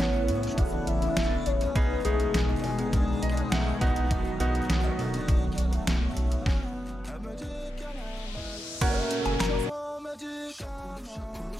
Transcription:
Already playing: C#3 E3 A3 B3 C#4 E4 A4 C#5
0.00 A1
0.14 E4
0.28 A2 C#4, closed hi-hat
0.43 B3, closed hi-hat
0.58 A1 A3 F#5, kick, closed hi-hat
0.73 E3
0.87 A1 E5, closed hi-hat
1.02 C#4, closed hi-hat
1.17 A1 B3, snare, closed hi-hat
1.31 A3
1.46 A1 C#5, closed hi-hat
1.61 closed hi-hat
1.75 B1 B2 D#3 G#3 B3 D#4 G#4 B4 D#5, kick, closed hi-hat
1.90 D#4
2.05 B1 B3 D#4 G#4, closed hi-hat
2.20 G#3, closed hi-hat
2.34 B1 D#3, snare, closed hi-hat
2.49 D#5
2.64 B2 D#4, open hi-hat
2.78 B3, closed hi-hat
2.93 B1 G#3, kick, closed hi-hat
3.08 D#3
3.23 B1 D#5, closed hi-hat
3.37 D#4, closed hi-hat
3.52 B1 B3 F#5, snare, closed hi-hat
3.67 G#3
3.81 B1 D#3 F#3 B3 D#4 F#4, kick, closed hi-hat
3.96 closed hi-hat
4.11 D#5, kick, closed hi-hat
4.26 D#4
4.40 B1 B3 D#4 F#4, closed hi-hat
4.55 F#3, closed hi-hat
4.70 B1 D#3, snare, closed hi-hat
4.84 D#5
4.99 B2 D#4, open hi-hat
5.14 B3, closed hi-hat
5.28 B1 F#3, kick, closed hi-hat
5.43 D#3
5.58 B1, closed hi-hat
5.73 D#4, closed hi-hat
5.87 B1 B3, snare, closed hi-hat
6.02 F#3
6.17 B1, closed hi-hat
6.32 closed hi-hat
6.46 kick, snare, riser
8.81 F#1 A#2 C#3 F#3 C#4 F#4 A#4 C#5 F#5, kick, closed hi-hat, crash, downlifter
8.96 F#4
9.11 C#4, closed hi-hat
9.26 F#1 A#3 G#5, closed hi-hat
9.40 F#1 F#3 A#5, snare, clap, closed hi-hat
9.55 F#5

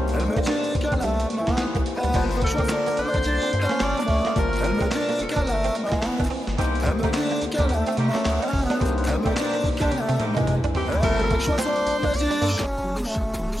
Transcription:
Already playing: C2 A#3 D#4 G4 C5
0.09 closed hi-hat
0.20 muted clean electric guitar stroke, closed hi-hat
0.37 A#3, kick, closed hi-hat
0.47 A#3, snare, clap, closed hi-hat
0.64 closed hi-hat
0.75 A#1, muted clean electric guitar stroke, kick, closed hi-hat
0.92 A#1 C4, kick, closed hi-hat
1.02 C2 G3, closed hi-hat
1.20 muted clean electric guitar stroke, closed hi-hat
1.30 closed hi-hat
1.47 A#3, kick, snare, closed hi-hat
1.58 C2 A#3 D#4 G4 C5, snare, clap, closed hi-hat
1.75 C2 A#3, kick, closed hi-hat
1.86 muted clean electric guitar stroke, closed hi-hat
2.03 D2 G3, closed hi-hat
2.14 G1 G3 A#3 F4 C5 A5, kick, closed hi-hat, crash
2.31 closed hi-hat
2.42 A#4, muted clean electric guitar stroke, kick, closed hi-hat
2.58 C4, kick, closed hi-hat
2.69 snare, clap, closed hi-hat
2.86 A#3, closed hi-hat
2.97 A#1 C5, muted clean electric guitar stroke, closed hi-hat
3.14 A#1 D4, kick, closed hi-hat
3.24 C2, closed hi-hat
3.42 C4, closed hi-hat
3.53 G2, muted clean electric guitar stroke, closed hi-hat
3.69 A#3, snare, closed hi-hat
3.80 G1 D5, snare, clap, closed hi-hat
3.97 D4, closed hi-hat
4.08 D2, muted clean electric guitar stroke, kick, open hi-hat
4.25 A#3, snare, closed hi-hat
4.36 G1 G3 A#3 F4 A#4 C5 A5, kick, closed hi-hat
4.53 closed hi-hat
4.64 muted clean electric guitar stroke, closed hi-hat
4.80 C4, kick, closed hi-hat
4.91 snare, clap, closed hi-hat
5.09 A#3, closed hi-hat
5.19 F1 A#4, muted clean electric guitar stroke, closed hi-hat
5.36 F1 D4, kick, closed hi-hat
5.47 G1, closed hi-hat
5.64 C4, closed hi-hat
5.75 muted clean electric guitar stroke, closed hi-hat
5.92 A#3, kick, snare, closed hi-hat
6.02 G1, muted clean electric guitar stroke, snare, clap, closed hi-hat
6.20 G1 D4, kick, closed hi-hat
6.30 C4, open hi-hat
6.47 G1, snare, closed hi-hat
6.58 C2 G3 A#3 C4 D#4 G4 C5, kick, closed hi-hat
6.75 closed hi-hat
6.86 muted clean electric guitar stroke, kick, closed hi-hat
7.03 G3 A#3 C4 D#4 G4, kick, closed hi-hat
7.14 snare, clap, closed hi-hat
7.31 A#3, closed hi-hat
7.42 D2, muted clean electric guitar stroke, closed hi-hat
7.58 D2 G3 A#3 C4 D4 D#4 G4, kick, closed hi-hat
7.69 D#2, closed hi-hat
7.86 C4, closed hi-hat
7.97 C3 G3 A#3 C4 D#4 G4, muted clean electric guitar stroke, closed hi-hat
8.15 A#3, snare, closed hi-hat
8.25 D2, snare, clap, closed hi-hat
8.42 D#4, closed hi-hat
8.53 G1, muted clean electric guitar stroke, kick, open hi-hat
8.70 D4, snare, closed hi-hat
8.80 C2 A#3 C4 D4 G4 C5, kick, closed hi-hat
8.88 D#4
8.98 closed hi-hat
9.09 muted clean electric guitar stroke, closed hi-hat
9.25 G3 A#3 C4 D#4 G4, kick, closed hi-hat
9.36 G3 A#3 C4 D#4 G4, snare, clap, closed hi-hat
9.53 A#3, closed hi-hat
9.64 C2, muted clean electric guitar stroke, kick, open hi-hat
9.81 C2 G3 A#3 C4 D4 D#4 G4, kick, closed hi-hat
9.92 closed hi-hat, high tom
10.09 C3 C4, closed hi-hat
10.19 G3 A#3 C4 D#4 G4, muted clean electric guitar stroke, closed hi-hat, mid tom
10.37 C3 A#3, closed hi-hat
10.47 C3, muted clean electric guitar stroke, closed hi-hat, mid tom
10.64 C2 D4, closed hi-hat, mid tom
10.75 G3 A#3 C4 D#4 G4, floor tom, open hi-hat
10.92 D2, closed hi-hat, floor tom
11.02 G1 G3 A3 A#3 C4 F4 G#4 A4 A#4, kick, closed hi-hat, crash, tambourine
11.11 A5
11.20 muted clean electric guitar stroke, closed hi-hat
11.31 A#3, kick, closed hi-hat
11.48 kick, closed hi-hat
11.58 C4 C5, snare, clap, closed hi-hat, tambourine
11.76 closed hi-hat
11.87 A#1, muted clean electric guitar stroke, closed hi-hat, tambourine
12.03 A#1 A#3, kick, closed hi-hat
12.14 C2 D5, muted clean electric guitar stroke, closed hi-hat, tambourine
12.30 G3, closed hi-hat
12.41 G2 A3 A#3 C4 F4 A4, closed hi-hat, tambourine
12.59 snare, closed hi-hat

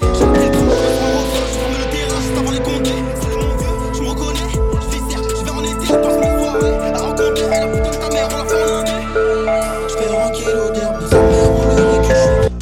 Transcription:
Already playing: B3 C#4 D#4 F#4 C#5
0.02 B1 F#4, kick, ride, shaker
0.20 B3 C#4 D#4 G#4, snare, shaker
0.34 F#1 C#5, snare, ride, shaker
0.52 snare, ride, shaker
0.67 A1 C4 E4 A4 B5 E6, downlifter
0.72 B4
5.89 D1 D4 E4 A4 E5 D6
5.93 D5
6.22 E5
6.54 A4
7.19 A4
7.51 E5
8.17 E5
8.50 A4
9.15 A4
9.47 E5
10.13 E5
10.47 A4
11.11 A1 C4 E4 A4 E5 B5 C6, kick, ride, impact, shaker
11.30 snare, shaker
11.44 kick, ride, shaker
11.62 ride, shaker
11.77 A4, snare, ride, shaker
11.96 shaker
12.10 C5, ride, shaker
12.29 shaker
12.42 kick, ride, shaker

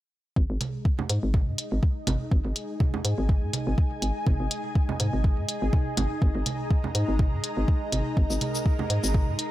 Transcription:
0.36 G#1 G#3 D#4 G#4, kick
0.50 G#1
0.54 G#4 D#5
0.61 closed hi-hat, high conga
0.85 kick
0.99 low conga
1.10 G#2, closed hi-hat
1.23 G#1
1.34 kick, high conga
1.48 G#2
1.58 closed hi-hat
1.72 G#1
1.83 kick
2.03 G#5
2.07 G#1, closed hi-hat, high conga, low conga
2.31 G#1, kick
2.45 G#1
2.56 closed hi-hat
2.80 kick, high conga
2.94 low conga
3.05 G#2, closed hi-hat
3.18 G#1
3.29 kick
3.43 G#2
3.53 closed hi-hat, high conga
3.67 G#1
3.78 kick
4.02 G#1, closed hi-hat
4.27 G#1, kick, high conga
4.40 G#1
4.51 closed hi-hat
4.75 kick
4.89 low conga
5.00 G#2, closed hi-hat, high conga
5.13 G#1
5.24 kick
5.38 G#2
5.49 closed hi-hat
5.62 G#1
5.73 kick, high conga
5.93 A#5
5.97 G#1, closed hi-hat, low conga
6.22 G#1, kick
6.35 G#1
6.46 closed hi-hat, high conga
6.71 kick
6.84 low conga
6.95 G#2, closed hi-hat
7.08 G#1
7.19 kick, high conga
7.33 G#2
7.44 closed hi-hat
7.57 G#1
7.68 kick
7.92 G#1, closed hi-hat, high conga
8.17 G#1 A#4, kick
8.30 G#1, cabasa
8.41 closed hi-hat, high conga
8.55 cabasa
8.66 kick
8.79 low conga
8.90 G#2, closed hi-hat
9.04 G#1, cabasa
9.14 kick, high conga
9.28 G#2
9.39 closed hi-hat

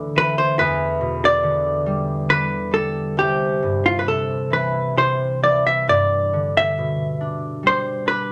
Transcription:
Already playing: D2 D3 A3
0.15 E3 B4
0.38 C5
0.59 E2 B4
1.01 B2
1.25 D5
1.43 D3
1.86 G3
2.29 D3 B4
2.71 G3 A4
3.17 C2 G4
3.63 G2
3.86 F4
3.99 B4
4.06 C3 A4
4.50 E3 B4
4.96 C3 C5
5.42 E3 D5
5.67 E5
5.88 G2 D5
6.33 D3
6.57 E5
6.78 B2
7.21 D4
7.63 G3
7.67 C5
8.06 D4 B4

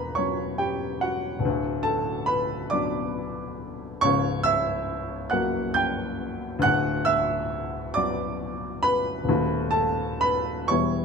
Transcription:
Already playing: E1 E2 A#4 B4 A#5 B5
0.15 F#3 C#4 C#5 C#6
0.58 G4 G5
1.01 F#4 F#5
1.39 D1
1.45 D2
1.83 A4 A5
2.26 B4 B5
2.70 F#3 B3 D4 D5 D6
4.01 C#1 C#2 C#5 C#6
4.43 E5 E6
5.30 F#3 A#3 F#4 F#5 F#6
5.74 G5 G6
6.59 D2 F#6
6.63 D1 F#5
7.05 E5 E6
7.94 F#3 B3 D5 D6
7.98 F#4
8.83 B4 B5
9.24 D#1
9.29 D#2 A3 B3 F#4
9.71 A4 A5
10.21 B4 B5
10.68 E1 E2 G3 B3 E4 C#5 C#6

